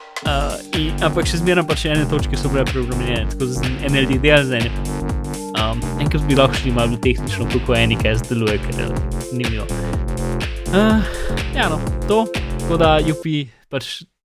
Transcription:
0.00 0.21 G3 medium
0.00 0.21 D4 medium
0.00 0.21 A#4 medium
0.00 0.21 G5 medium
0.16 snare medium
0.25 0.48 G1 loud
0.25 7.96 G3 medium
0.25 7.96 D4 medium
0.25 7.96 A#4 medium
0.25 4.09 G5 medium
0.25 kick loud
0.25 closed hi-hat medium
0.25 crash loud
0.41 closed hi-hat medium
0.50 open hi-hat loud
0.65 closed hi-hat soft
0.74 1.11 G1 loud
0.74 kick loud
0.74 clap loud
0.74 closed hi-hat medium
0.89 closed hi-hat medium
0.98 open hi-hat loud
1.13 1.45 G1 medium
1.13 closed hi-hat soft
1.22 kick loud
1.22 closed hi-hat medium
1.37 open hi-hat medium
1.46 open hi-hat loud
1.61 closed hi-hat soft
1.71 kick loud
1.71 clap loud
1.71 closed hi-hat medium
1.86 closed hi-hat medium
1.95 2.18 F1 loud
1.95 open hi-hat loud
2.19 2.42 G1 loud
2.19 kick loud
2.19 closed hi-hat medium
2.34 closed hi-hat medium
2.43 2.66 G1 medium
2.43 open hi-hat loud
2.58 closed hi-hat soft
2.67 kick loud
2.67 clap loud
2.67 closed hi-hat medium
2.82 closed hi-hat medium
2.92 3.28 G1 medium
2.92 open hi-hat loud
3.07 closed hi-hat soft
3.16 kick loud
3.16 closed hi-hat medium
3.31 closed hi-hat medium
3.40 open hi-hat loud
3.55 3.87 G1 loud
3.55 closed hi-hat soft
3.64 kick loud
3.64 clap loud
3.64 closed hi-hat medium
3.79 closed hi-hat medium
3.89 4.11 F1 loud
3.89 open hi-hat loud
4.13 4.35 G1 loud
4.13 7.96 A5 medium
4.13 kick loud
4.13 closed hi-hat medium
4.28 closed hi-hat medium
4.37 open hi-hat loud
4.52 closed hi-hat soft
4.61 4.98 G1 loud
4.61 kick loud
4.61 clap loud
4.61 closed hi-hat medium
4.76 closed hi-hat medium
4.85 open hi-hat loud
5.00 5.32 G1 medium
5.00 closed hi-hat soft
5.09 kick loud
5.09 closed hi-hat medium
5.24 open hi-hat medium
5.34 open hi-hat loud
5.49 closed hi-hat soft
5.58 kick loud
5.58 clap loud
5.58 closed hi-hat medium
5.73 closed hi-hat medium
5.82 6.05 F1 medium
5.82 open hi-hat loud
6.06 6.29 G1 loud
6.06 kick loud
6.06 closed hi-hat medium
6.21 closed hi-hat medium
6.30 6.53 G1 loud
6.30 open hi-hat loud
6.45 closed hi-hat soft
6.54 6.91 G1 loud
6.54 kick loud
6.54 clap loud
6.54 closed hi-hat medium
6.70 closed hi-hat medium
6.79 open hi-hat loud
6.94 closed hi-hat soft
7.03 kick loud
7.03 closed hi-hat medium
7.18 7.26 G1 medium
7.18 closed hi-hat medium
7.27 7.40 G2 medium
7.27 open hi-hat loud
7.42 7.64 G1 medium
7.42 closed hi-hat soft
7.51 kick loud
7.51 clap loud
7.51 closed hi-hat medium
7.66 7.88 A#1 loud
7.66 closed hi-hat medium
7.75 open hi-hat loud
7.90 7.98 A1 loud
8.00 8.22 F1 loud
8.00 13.22 F4 medium
8.00 13.22 A4 medium
8.00 13.22 C5 medium
8.00 kick loud
8.00 closed hi-hat medium
8.15 closed hi-hat medium
8.24 open hi-hat loud
8.39 closed hi-hat soft
8.48 8.85 F1 loud
8.48 kick loud
8.48 clap loud
8.48 closed hi-hat medium
8.63 closed hi-hat medium
8.72 open hi-hat loud
8.87 9.19 F1 loud
8.87 closed hi-hat soft
8.96 kick loud
8.96 closed hi-hat medium
9.12 open hi-hat medium
9.21 open hi-hat loud
9.36 closed hi-hat soft
9.45 kick loud
9.45 clap loud
9.45 closed hi-hat medium
9.60 closed hi-hat soft
9.69 9.92 D#1 loud
9.69 open hi-hat loud
9.93 10.16 F1 loud
9.93 kick loud
9.93 closed hi-hat medium
10.08 closed hi-hat medium
10.17 10.40 F1 loud
10.17 open hi-hat loud
10.32 closed hi-hat soft
10.41 kick loud
10.41 clap loud
10.41 closed hi-hat medium
10.56 closed hi-hat medium
10.66 11.03 F1 medium
10.66 open hi-hat loud
10.81 closed hi-hat soft
10.90 kick loud
10.90 closed hi-hat medium
11.05 closed hi-hat medium
11.14 open hi-hat loud
11.29 11.61 F1 loud
11.29 closed hi-hat soft
11.38 kick loud
11.38 clap loud
11.38 closed hi-hat medium
11.53 closed hi-hat medium
11.63 11.85 D#1 loud
11.63 open hi-hat loud
11.87 12.10 F1 loud
11.87 kick loud
11.87 closed hi-hat medium
12.02 closed hi-hat medium
12.11 open hi-hat loud
12.26 closed hi-hat soft
12.35 12.72 F1 loud
12.35 kick loud
12.35 clap loud
12.35 closed hi-hat medium
12.50 closed hi-hat medium
12.59 open hi-hat loud
12.74 13.06 F1 loud
12.74 closed hi-hat soft
12.84 kick loud
12.84 closed hi-hat medium
12.99 open hi-hat medium
13.08 open hi-hat loud

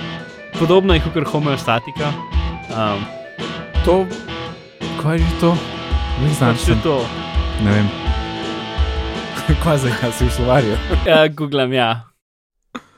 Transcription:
0.00 0.13 E2 medium
0.00 0.14 B2 medium
0.00 0.14 E3 medium
0.00 0.19 D5 loud
0.19 0.36 B4 loud
0.19 crash medium
0.27 snare soft
0.38 0.55 D5 medium
0.53 0.68 E2 medium
0.53 0.69 B2 medium
0.53 0.69 E3 loud
0.53 0.73 E5 medium
0.53 snare loud
0.53 crash medium
0.73 0.90 D5 loud
0.89 1.04 E2 medium
0.89 1.04 B2 loud
0.89 1.04 E3 loud
0.89 1.08 E5 loud
0.89 kick loud
0.89 crash medium
1.09 1.43 E5 loud
1.25 snare loud
1.25 crash medium
1.42 1.57 E2 medium
1.42 1.58 B2 loud
1.42 1.58 E3 loud
1.62 1.81 B5 loud
1.62 crash medium
1.83 1.99 A#5 loud
1.96 2.11 E2 medium
1.96 2.12 B2 loud
1.96 2.12 E3 medium
1.96 2.16 A5 loud
1.96 snare loud
1.96 crash medium
2.18 2.34 B5 loud
2.32 2.47 E2 loud
2.32 2.47 B2 medium
2.32 2.48 E3 loud
2.32 kick loud
2.32 crash medium
2.36 2.52 A5 loud
2.53 2.70 G5 loud
2.62 snare soft
2.69 2.88 E5 loud
2.69 snare loud
2.69 crash medium
2.86 3.01 E2 medium
2.86 3.01 B2 loud
2.86 3.01 E3 loud
2.90 3.06 G5 loud
3.05 3.23 E5 medium
3.05 crash medium
3.25 3.41 D5 loud
3.38 3.54 E2 loud
3.38 3.54 B2 loud
3.38 3.55 E3 loud
3.38 snare loud
3.38 crash medium
3.42 3.59 B4 loud
3.60 3.77 D5 loud
3.74 3.90 E2 medium
3.74 3.90 B2 medium
3.74 3.90 E3 loud
3.74 3.91 B4 loud
3.74 kick loud
3.74 crash medium
3.91 4.10 A4 loud
4.09 4.46 B4 loud
4.09 snare loud
4.09 crash medium
4.28 4.44 E2 medium
4.28 4.44 B2 loud
4.28 4.44 E3 loud
4.46 crash medium
4.81 4.97 E2 loud
4.81 4.98 B2 loud
4.81 4.98 E3 loud
4.81 snare loud
4.81 crash medium
5.18 5.54 E2 loud
5.18 5.53 B2 loud
5.18 5.55 E3 loud
5.18 kick loud
5.18 crash loud
5.18 crash medium
5.36 crash medium
5.46 snare soft
5.54 5.72 E2 medium
5.54 5.73 B2 medium
5.54 5.74 E3 medium
5.54 snare loud
5.54 crash medium
5.73 5.89 E2 medium
5.73 5.90 B2 medium
5.73 5.92 E3 medium
5.73 crash medium
5.91 6.25 E2 medium
5.91 6.25 B2 medium
5.91 6.26 E3 loud
5.91 kick loud
5.91 crash medium
6.09 kick medium
6.09 crash medium
6.26 6.44 E2 medium
6.26 6.44 B2 medium
6.26 6.46 E3 medium
6.26 snare loud
6.26 crash medium
6.45 6.62 E2 medium
6.45 6.63 B2 medium
6.45 6.64 E3 medium
6.45 crash medium
6.63 6.98 E2 medium
6.63 6.98 B2 loud
6.63 7.00 E3 loud
6.63 kick loud
6.63 crash medium
6.81 crash medium
6.98 7.16 E2 medium
6.98 7.16 B2 medium
6.98 7.18 E3 loud
6.98 snare loud
6.98 crash medium
7.16 7.33 E2 medium
7.16 7.34 B2 medium
7.16 7.35 E3 medium
7.16 crash medium
7.34 7.70 E2 loud
7.34 7.70 B2 loud
7.34 7.71 E3 loud
7.34 kick loud
7.34 crash medium
7.53 kick medium
7.53 crash medium
7.70 7.87 E2 medium
7.70 7.87 B2 medium
7.70 7.87 E3 medium
7.70 snare loud
7.70 crash medium
7.88 8.05 E2 medium
7.88 8.04 B2 medium
7.88 8.05 E3 medium
7.88 crash medium
8.04 8.40 A2 loud
8.04 8.40 E3 loud
8.04 8.42 A3 loud
8.04 kick loud
8.04 crash medium
8.25 crash medium
8.35 snare soft
8.41 8.59 A2 medium
8.41 8.58 E3 medium
8.41 8.60 A3 medium
8.41 snare loud
8.41 crash medium
8.60 8.76 A2 medium
8.60 8.76 E3 medium
8.60 8.77 A3 loud
8.60 crash medium
8.77 9.12 A2 loud
8.77 9.13 E3 loud
8.77 9.13 A3 loud
8.77 kick loud
8.77 crash medium
8.96 kick medium
8.96 crash medium
9.13 9.30 A2 medium
9.13 9.30 E3 medium
9.13 9.31 A3 medium
9.13 snare loud
9.13 crash medium
9.25 snare soft
9.31 9.47 A2 medium
9.31 9.47 E3 medium
9.31 9.46 A3 loud
9.31 crash medium
9.47 9.81 D3 medium
9.47 9.81 A3 medium
9.47 9.82 D4 loud
9.47 kick loud
9.47 crash medium
9.66 crash medium
9.82 10.00 D3 medium
9.82 10.02 A3 loud
9.82 10.02 D4 medium
9.82 snare loud
9.82 crash medium
10.01 10.18 D3 medium
10.01 10.20 A3 medium
10.01 10.21 D4 medium
10.01 crash medium
10.20 10.54 D3 medium
10.20 10.55 A3 medium
10.20 10.55 D4 loud
10.20 kick loud
10.20 crash medium
10.39 kick medium
10.39 crash medium
10.55 10.72 D3 medium
10.55 10.73 A3 medium
10.55 10.72 D4 medium
10.55 snare loud
10.55 crash medium
10.67 snare soft
10.73 10.91 D3 medium
10.73 10.91 A3 medium
10.73 10.91 D4 medium
10.73 kick medium
10.73 crash medium
10.91 11.06 E2 medium
10.91 11.06 B2 medium
10.91 11.06 E3 medium
10.91 kick loud
10.91 crash medium

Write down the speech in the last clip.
podobno je kot homeostatika. Um, To, kaj je že to? Glej, znam, pač to je to. ne vem. kaj zdaj, ja, si v slovarju? Ja, googlam, ja.